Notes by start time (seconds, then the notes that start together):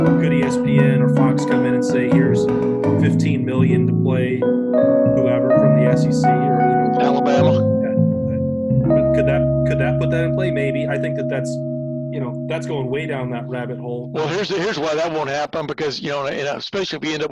0.04 E2 B3 C#4 B4
0.43 B3
0.65 D2
0.78 B3 B4, muted hollow-body jazz guitar stroke
1.15 F#3 G#3 C#4 D4
1.39 B3
1.50 B3 B4
1.89 muted fingered electric bass stroke, muted hollow-body jazz guitar stroke
2.12 E2 C#4
2.24 B1 G#3 G#4
2.49 B3
2.62 muted hollow-body jazz guitar stroke
2.84 G#1 D4
2.98 A1 G#3 B3 C#4 D#4
3.58 A1
3.70 F#3 F#4
4.42 B3 B4
4.74 D#5
4.78 C#4 C#5
4.83 muted fingered electric bass stroke
5.05 B1
5.50 D#5
5.55 D2 D#4
5.87 F#3 B4
5.91 D#2 A3 B3 C#4
6.24 F#5
6.28 F#4
6.60 F#5
6.64 F#4
6.97 B4
7.01 B3
7.33 F#3 A3 C5
7.38 G#1 C4
7.74 muted fingered electric bass stroke
7.97 A1
8.11 F#1
8.70 C2
8.76 C#3
8.81 C#2 B3
8.86 E4
8.90 D#5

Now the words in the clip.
could ESPN or Fox come in and say, "Here's 15 million to play whoever from the SEC or you know Alabama"? Yeah, could that could that put that in play? Maybe. I think that that's you know that's going way down that rabbit hole. Well, here's here's why that won't happen because you know, especially if we end up